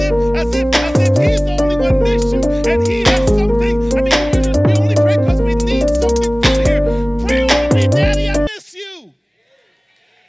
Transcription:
0.00 0.44 G1 loud
0.10 0.51 A#3 medium
0.10 0.50 A#4 medium
0.42 0.92 A#1 loud
0.53 0.72 C4 medium
0.53 0.72 C5 medium
0.53 closed hi-hat medium
0.74 0.93 D4 medium
0.74 0.93 D5 medium
0.74 clap loud
0.74 closed hi-hat medium
0.95 1.18 G2 loud
0.95 1.14 C4 medium
0.95 1.14 C5 medium
0.95 closed hi-hat medium
1.06 closed hi-hat medium
1.16 1.26 D3 loud
1.16 1.56 D4 medium
1.16 1.56 D5 medium
1.16 closed hi-hat medium
1.27 1.70 G1 loud
1.37 closed hi-hat medium
1.58 1.78 D4 medium
1.58 1.77 D5 loud
1.58 closed hi-hat medium
1.69 1.81 F1 loud
1.79 1.89 G1 loud
1.79 1.99 C4 medium
1.79 1.98 C5 medium
1.90 2.76 G1 loud
2.01 2.31 A#3 medium
2.01 2.30 A#4 medium
2.22 closed hi-hat medium
2.32 2.42 C4 medium
2.32 2.42 C5 medium
2.43 2.62 D4 medium
2.43 2.62 D5 medium
2.43 closed hi-hat medium
2.64 3.04 A#3 medium
2.64 3.04 A#4 medium
2.64 closed hi-hat medium
2.74 2.92 G2 loud
2.85 closed hi-hat medium
2.90 3.05 G1 loud
3.06 3.26 G1 loud
3.06 3.26 C4 medium
3.06 3.25 C5 medium
3.06 clap loud
3.06 closed hi-hat medium
3.17 closed hi-hat medium
3.27 4.29 G#1 loud
3.27 3.46 G#3 medium
3.27 3.46 G#4 medium
3.27 closed hi-hat medium
3.48 3.89 A#3 medium
3.48 3.88 A#4 medium
3.91 4.10 C4 medium
3.91 4.10 C5 medium
3.91 closed hi-hat medium
4.12 4.31 D4 medium
4.12 4.31 D5 medium
4.12 clap loud
4.12 closed hi-hat medium
4.33 4.56 G#1 loud
4.33 4.52 C4 medium
4.33 4.52 C5 medium
4.33 closed hi-hat medium
4.44 closed hi-hat medium
4.54 4.64 G#2 loud
4.54 4.94 D4 medium
4.54 4.94 D5 medium
4.54 closed hi-hat medium
4.65 5.26 G#2 loud
4.75 closed hi-hat medium
4.96 5.16 D4 medium
4.96 5.15 D5 loud
4.96 closed hi-hat medium
5.18 5.37 C4 medium
5.18 5.36 C5 medium
5.28 5.93 G#1 loud
5.39 5.69 A#3 medium
5.39 5.69 A#4 medium
5.60 closed hi-hat medium
5.70 5.80 C4 medium
5.70 5.80 C5 medium
5.81 6.00 D4 medium
5.81 6.00 D5 medium
5.81 closed hi-hat soft
5.88 6.19 C2 loud
5.88 closed hi-hat soft
5.95 closed hi-hat soft
6.02 6.42 A#3 medium
6.02 6.42 A#4 medium
6.02 closed hi-hat soft
6.09 closed hi-hat medium
6.16 6.43 G#1 loud
6.16 closed hi-hat medium
6.23 closed hi-hat medium
6.44 6.65 G#1 loud
6.44 6.64 C4 medium
6.44 6.63 C5 medium
6.44 clap loud
6.44 open hi-hat medium
6.55 closed hi-hat medium
6.65 7.20 G1 loud
6.65 6.85 D4 medium
6.65 6.84 D5 medium
6.65 closed hi-hat medium
6.86 7.27 A#3 medium
6.86 7.26 A#4 medium
7.18 7.68 A#1 loud
7.29 7.48 C4 medium
7.29 7.48 C5 medium
7.29 closed hi-hat medium
7.50 7.69 D4 medium
7.50 7.69 D5 medium
7.50 clap loud
7.50 closed hi-hat medium
7.71 7.94 G2 loud
7.71 7.90 C4 medium
7.71 7.90 C5 medium
7.71 closed hi-hat medium
7.82 closed hi-hat medium
7.92 8.02 D3 loud
7.92 8.32 D4 medium
7.92 8.32 D5 medium
7.92 closed hi-hat medium
8.03 8.46 G1 loud
8.13 closed hi-hat medium
8.34 8.47 D4 medium
8.34 8.47 D5 loud
8.34 closed hi-hat medium

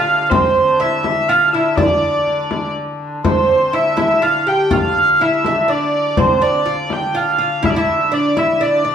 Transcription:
0.00 3.24 D3 medium
0.00 0.28 F4 medium
0.00 0.31 F5 medium
0.30 0.79 C4 medium
0.30 0.80 C5 loud
0.30 frame drum medium
0.56 frame drum soft
0.80 1.29 E4 medium
0.80 1.29 E5 medium
0.80 frame drum soft
1.04 frame drum medium
1.29 1.54 F4 medium
1.29 1.48 F5 medium
1.48 1.54 F5 medium
1.53 1.79 E4 medium
1.53 1.78 E5 medium
1.76 2.72 D4 medium
1.76 2.71 D5 medium
1.76 frame drum medium
2.02 frame drum soft
2.27 frame drum soft
2.51 frame drum medium
2.76 frame drum soft
3.24 8.95 D3 medium
3.24 3.73 C4 medium
3.24 3.74 C5 medium
3.24 frame drum medium
3.49 frame drum soft
3.73 3.96 E4 medium
3.73 4.23 E5 medium
3.73 frame drum soft
3.97 4.22 E4 medium
3.97 frame drum medium
4.22 4.46 F4 medium
4.22 4.48 F5 medium
4.47 4.70 G4 medium
4.47 4.73 G5 medium
4.71 5.21 F4 medium
4.71 5.22 F5 loud
4.71 frame drum medium
4.95 frame drum soft
5.20 5.45 E4 medium
5.20 5.70 E5 medium
5.20 frame drum soft
5.45 5.68 E4 medium
5.45 frame drum medium
5.68 6.17 D4 medium
5.68 6.19 D5 medium
6.17 6.41 C4 medium
6.17 6.43 C5 medium
6.17 frame drum medium
6.42 6.65 D4 medium
6.42 6.93 D5 medium
6.42 frame drum soft
6.66 7.13 F4 medium
6.66 frame drum soft
6.90 7.17 G5 medium
6.90 frame drum medium
7.15 7.37 F4 medium
7.15 7.65 F5 medium
7.39 7.62 F4 medium
7.63 7.75 E4 medium
7.63 7.71 E5 medium
7.63 frame drum medium
7.70 7.79 D5 medium
7.76 8.11 E4 medium
7.76 8.14 E5 medium
8.12 8.36 D4 medium
8.12 8.39 D5 medium
8.37 8.60 E4 medium
8.37 8.63 E5 medium
8.37 frame drum medium
8.61 8.83 D4 medium
8.61 8.88 D5 medium
8.84 8.95 D4 medium
8.84 8.95 D5 medium
8.84 frame drum soft

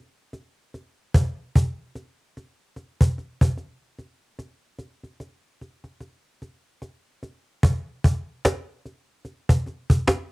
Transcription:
0.33 cajon slap soft
0.74 cajon slap soft
1.14 cajon bass loud
1.56 cajon bass medium
1.95 cajon slap soft
2.37 cajon slap soft
2.76 cajon slap soft
3.01 cajon bass medium
3.18 cajon slap soft
3.41 cajon bass medium
3.57 cajon slap soft
3.99 cajon slap soft
4.39 cajon slap medium
4.79 cajon slap soft
5.03 cajon slap soft
5.20 cajon slap soft
5.61 cajon slap soft
5.84 cajon slap soft
6.00 cajon slap soft
6.42 cajon slap soft
6.82 cajon slap soft
7.23 cajon slap soft
7.63 cajon bass loud
8.04 cajon bass loud
8.45 cajon slap medium
8.45 cajon slap loud
8.86 cajon slap soft
9.25 cajon slap soft
9.49 cajon bass medium
9.66 cajon slap soft
9.90 cajon bass medium
10.08 cajon slap medium
10.08 cajon slap loud

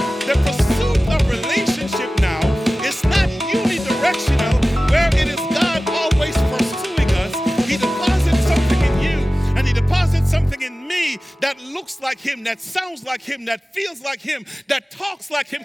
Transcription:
0.00 0.43 G#3 medium
0.00 0.43 E4 medium
0.00 0.43 F#4 medium
0.00 0.43 B4 medium
0.09 0.17 B5 medium
0.21 ride medium
0.34 0.44 C#2 loud
0.34 ride soft
0.45 0.57 B3 medium
0.45 ride medium
0.45 high conga medium
0.45 low conga medium
0.59 1.17 F#1 medium
0.59 0.67 G#3 medium
0.59 0.67 E4 medium
0.59 0.67 F#4 medium
0.59 0.67 G#4 medium
0.59 kick loud
0.70 0.80 G#3 medium
0.70 0.80 E4 medium
0.70 0.80 F#4 medium
0.70 0.80 A4 loud
0.70 snare loud
0.70 ride medium
0.83 0.92 F#4 medium
0.94 1.04 F#3 medium
0.94 kick medium
0.94 ride medium
1.07 1.13 A3 medium
1.07 high conga loud
1.07 low conga medium
1.19 1.30 F#1 loud
1.19 1.42 F#3 medium
1.19 kick loud
1.19 ride medium
1.32 snare soft
1.43 1.67 E4 loud
1.43 ride medium
1.56 snare soft
1.68 1.74 B3 medium
1.68 snare loud
1.68 ride medium
1.81 1.86 F#3 medium
1.81 ride soft
1.81 high conga medium
1.92 2.03 E4 medium
1.92 3.01 E4 medium
1.92 3.01 F#4 medium
1.92 3.01 G#4 medium
1.92 3.01 A4 loud
1.92 ride medium
2.18 kick loud
2.18 ride medium
2.41 2.53 C#2 medium
2.41 2.78 A3 loud
2.41 ride medium
2.41 high conga medium
2.41 low conga medium
2.66 snare loud
2.66 ride medium
2.79 2.91 F#4 medium
2.79 ride soft
2.91 ride medium
3.04 3.13 G#3 medium
3.04 3.13 E4 medium
3.04 3.13 F#4 medium
3.04 3.13 A4 loud
3.04 kick medium
3.04 high conga loud
3.04 low conga medium
3.15 3.27 F#1 loud
3.15 3.39 F#3 medium
3.15 kick loud
3.15 ride medium
3.40 3.64 E4 loud
3.40 ride medium
3.53 snare medium
3.65 3.71 B3 medium
3.65 snare loud
3.65 open hi-hat medium
3.78 3.83 F#3 medium
3.78 high conga loud
3.90 4.36 G#3 medium
3.90 4.00 E4 medium
3.90 4.36 E4 medium
3.90 4.36 F#4 medium
3.90 4.36 B4 loud
3.90 3.98 B5 medium
3.90 snare medium
3.90 ride medium
4.03 4.10 B5 medium
4.14 ride medium
4.26 4.37 C#2 loud
4.26 ride soft
4.38 4.49 G#3 medium
4.38 4.75 A3 loud
4.38 4.49 E4 medium
4.38 4.49 F#4 medium
4.38 4.49 A4 loud
4.38 ride medium
4.38 high conga medium
4.38 low conga medium
4.51 5.10 F#1 medium
4.51 kick loud
4.63 snare loud
4.63 ride medium
4.76 4.87 F#4 medium
4.76 4.84 E6 medium
4.88 4.96 E6 medium
4.88 kick medium
4.88 ride medium
5.00 high conga medium
5.00 low conga medium
5.12 5.23 F#1 loud
5.12 5.36 F#3 medium
5.12 kick loud
5.12 ride medium
5.25 snare soft
5.37 5.61 E4 loud
5.37 ride medium
5.50 snare soft
5.61 5.68 B3 medium
5.61 snare loud
5.61 ride loud
5.74 5.80 F#3 medium
5.74 ride soft
5.74 high conga medium
5.86 5.96 E4 medium
5.86 6.95 E4 medium
5.86 6.95 F#4 medium
5.86 6.95 G#4 medium
5.86 6.95 A4 medium
5.86 ride medium
6.11 kick loud
6.11 ride medium
6.35 6.46 C#2 medium
6.35 6.72 A3 loud
6.35 ride medium
6.35 high conga medium
6.35 low conga medium
6.59 snare loud
6.59 ride medium
6.73 6.84 F#4 medium
6.73 ride soft
6.84 ride medium
6.97 7.06 G#3 medium
6.97 7.06 E4 medium
6.97 7.06 F#4 medium
6.97 7.06 A4 medium
6.97 kick loud
6.97 high conga medium
6.97 low conga medium
7.08 7.20 F#1 loud
7.08 7.32 F#3 medium
7.08 kick loud
7.08 ride loud
7.33 7.57 E4 loud
7.33 ride medium
7.46 snare medium
7.58 7.65 B3 medium
7.58 snare loud
7.58 open hi-hat medium
7.71 7.77 F#3 medium
7.71 high conga medium
7.83 8.29 G#3 medium
7.83 7.93 E4 medium
7.83 8.29 E4 medium
7.83 8.29 F#4 medium
7.83 8.29 B4 loud
7.83 7.91 B5 medium
7.83 snare medium
7.83 ride medium
7.95 8.03 B5 medium
8.07 8.80 C#2 medium
8.07 snare loud
8.07 ride medium
8.20 ride soft
8.32 8.68 A3 loud
8.32 snare loud
8.32 open hi-hat medium
8.32 high conga medium
8.32 low conga medium
8.45 8.54 G#3 medium
8.45 8.54 E4 medium
8.45 8.54 F#4 medium
8.45 8.54 G#4 loud
8.56 8.67 G#3 loud
8.56 8.67 E4 medium
8.56 8.67 F#4 medium
8.56 8.67 A4 loud
8.56 snare loud
8.56 ride medium
8.70 8.81 F#4 medium
8.70 snare loud
8.70 ride medium
8.81 10.49 F#1 loud
8.81 9.27 F#3 loud
8.81 13.33 E4 medium
8.81 13.34 F#4 medium
8.81 13.34 G#4 medium
8.81 13.34 A4 loud
8.81 kick loud
8.94 high conga loud
8.94 low conga medium

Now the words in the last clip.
The pursuit of relationship now is not unidirectional, where it is God always pursuing us. He deposits something in you, and He deposits something in me that looks like Him, that sounds like Him, that feels like Him, that talks like Him.